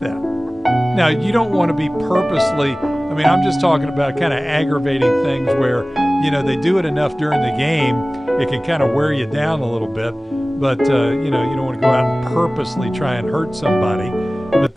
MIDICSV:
0, 0, Header, 1, 2, 480
1, 0, Start_track
1, 0, Tempo, 854701
1, 382, Time_signature, 3, 2, 24, 8
1, 1338, Tempo, 881057
1, 2778, Tempo, 927357
1, 4218, Tempo, 1000000
1, 5658, Tempo, 1036269
1, 6138, Tempo, 899550
1, 7644, End_track
2, 0, Start_track
2, 0, Title_t, "Grand piano"
2, 0, Program_c, 0, 0
2, 0, Control_c, 0, 64, 127
2, 0, Note_on_c, 0, 45, 56
2, 0, Note_on_c, 0, 57, 48
2, 0, Note_on_c, 0, 61, 49
2, 0, Note_on_c, 0, 64, 45
2, 0, Note_on_c, 0, 66, 68
2, 0, Note_on_c, 0, 69, 83
2, 129, Note_off_c, 0, 64, 0
2, 129, Note_on_c, 0, 64, 53
2, 280, Note_off_c, 0, 61, 0
2, 358, Note_off_c, 0, 45, 0
2, 367, Note_on_c, 0, 78, 92
2, 377, Note_off_c, 0, 64, 0
2, 377, Note_on_c, 0, 47, 59
2, 390, Control_c, 0, 64, 0
2, 394, Note_off_c, 0, 69, 0
2, 396, Note_off_c, 0, 57, 0
2, 397, Note_off_c, 0, 66, 0
2, 493, Control_c, 0, 64, 127
2, 618, Note_on_c, 0, 57, 49
2, 857, Note_on_c, 0, 62, 56
2, 998, Note_off_c, 0, 57, 0
2, 1090, Note_on_c, 0, 57, 53
2, 1208, Note_off_c, 0, 78, 0
2, 1208, Note_on_c, 0, 74, 80
2, 1240, Note_off_c, 0, 62, 0
2, 1328, Note_on_c, 0, 76, 96
2, 1333, Note_off_c, 0, 74, 0
2, 1339, Note_on_c, 0, 69, 54
2, 1478, Note_off_c, 0, 57, 0
2, 1577, Note_on_c, 0, 62, 55
2, 1722, Note_off_c, 0, 69, 0
2, 1792, Note_off_c, 0, 47, 0
2, 1808, Note_on_c, 0, 78, 94
2, 1813, Note_off_c, 0, 76, 0
2, 1815, Note_on_c, 0, 49, 59
2, 1817, Note_off_c, 0, 62, 0
2, 1827, Control_c, 0, 64, 0
2, 1916, Control_c, 0, 64, 127
2, 2055, Note_on_c, 0, 61, 51
2, 2303, Note_on_c, 0, 68, 50
2, 2438, Note_off_c, 0, 61, 0
2, 2537, Note_on_c, 0, 61, 47
2, 2683, Note_off_c, 0, 68, 0
2, 2772, Note_off_c, 0, 78, 0
2, 2773, Note_on_c, 0, 71, 101
2, 2784, Note_on_c, 0, 64, 50
2, 2921, Note_off_c, 0, 61, 0
2, 3009, Note_on_c, 0, 73, 72
2, 3018, Note_off_c, 0, 71, 0
2, 3018, Note_on_c, 0, 68, 51
2, 3173, Note_off_c, 0, 64, 0
2, 3245, Note_off_c, 0, 49, 0
2, 3261, Note_off_c, 0, 73, 0
2, 3261, Note_on_c, 0, 80, 91
2, 3266, Note_off_c, 0, 68, 0
2, 3269, Note_on_c, 0, 42, 62
2, 3277, Control_c, 0, 64, 0
2, 3353, Control_c, 0, 64, 127
2, 3502, Note_on_c, 0, 57, 49
2, 3741, Note_on_c, 0, 66, 51
2, 3874, Note_off_c, 0, 57, 0
2, 3965, Note_on_c, 0, 78, 80
2, 3968, Note_off_c, 0, 80, 0
2, 3975, Note_on_c, 0, 57, 45
2, 4122, Note_off_c, 0, 66, 0
2, 4211, Note_on_c, 0, 69, 69
2, 4215, Note_off_c, 0, 78, 0
2, 4216, Note_on_c, 0, 61, 43
2, 4359, Note_off_c, 0, 57, 0
2, 4443, Note_on_c, 0, 71, 80
2, 4448, Note_off_c, 0, 69, 0
2, 4454, Note_on_c, 0, 66, 45
2, 4593, Note_off_c, 0, 61, 0
2, 4673, Note_off_c, 0, 42, 0
2, 4687, Note_off_c, 0, 71, 0
2, 4692, Note_off_c, 0, 66, 0
2, 4696, Note_on_c, 0, 73, 72
2, 4700, Control_c, 0, 64, 0
2, 4700, Note_on_c, 0, 45, 51
2, 4800, Control_c, 0, 64, 127
2, 4937, Note_on_c, 0, 57, 41
2, 5178, Note_on_c, 0, 64, 42
2, 5324, Note_off_c, 0, 57, 0
2, 5418, Note_on_c, 0, 61, 40
2, 5562, Note_off_c, 0, 64, 0
2, 5646, Note_off_c, 0, 61, 0
2, 5650, Note_on_c, 0, 68, 80
2, 5653, Note_on_c, 0, 61, 66
2, 5659, Note_on_c, 0, 69, 44
2, 5880, Note_off_c, 0, 61, 0
2, 5888, Note_off_c, 0, 69, 0
2, 5895, Note_on_c, 0, 69, 66
2, 5896, Note_off_c, 0, 68, 0
2, 5898, Note_on_c, 0, 61, 49
2, 5899, Note_on_c, 0, 64, 44
2, 5902, Note_off_c, 0, 73, 0
2, 6120, Note_off_c, 0, 61, 0
2, 6124, Note_off_c, 0, 45, 0
2, 6127, Note_off_c, 0, 69, 0
2, 6129, Note_on_c, 0, 76, 98
2, 6134, Note_on_c, 0, 69, 79
2, 6135, Note_on_c, 0, 47, 63
2, 6137, Note_off_c, 0, 64, 0
2, 6149, Control_c, 0, 64, 0
2, 6241, Control_c, 0, 64, 127
2, 6384, Note_on_c, 0, 57, 48
2, 6627, Note_on_c, 0, 54, 49
2, 6773, Note_off_c, 0, 57, 0
2, 6876, Note_on_c, 0, 57, 46
2, 7014, Note_off_c, 0, 54, 0
2, 7087, Note_off_c, 0, 69, 0
2, 7105, Note_on_c, 0, 74, 86
2, 7106, Note_off_c, 0, 76, 0
2, 7110, Note_on_c, 0, 66, 64
2, 7116, Note_on_c, 0, 54, 50
2, 7255, Note_off_c, 0, 57, 0
2, 7354, Note_on_c, 0, 57, 52
2, 7489, Note_off_c, 0, 54, 0
2, 7557, Note_off_c, 0, 47, 0
2, 7558, Note_off_c, 0, 66, 0
2, 7569, Note_on_c, 0, 73, 95
2, 7577, Note_off_c, 0, 74, 0
2, 7580, Note_on_c, 0, 49, 61
2, 7580, Note_on_c, 0, 64, 67
2, 7584, Note_off_c, 0, 57, 0
2, 7589, Control_c, 0, 64, 0
2, 7644, Note_off_c, 0, 49, 0
2, 7644, Note_off_c, 0, 64, 0
2, 7644, Note_off_c, 0, 73, 0
2, 7644, End_track
0, 0, End_of_file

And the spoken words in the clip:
that. Now, you don't want to be purposely. I mean, I'm just talking about kind of aggravating things where you know they do it enough during the game it can kind of wear you down a little bit. But uh, you know, you don't want to go out and purposely try and hurt somebody. But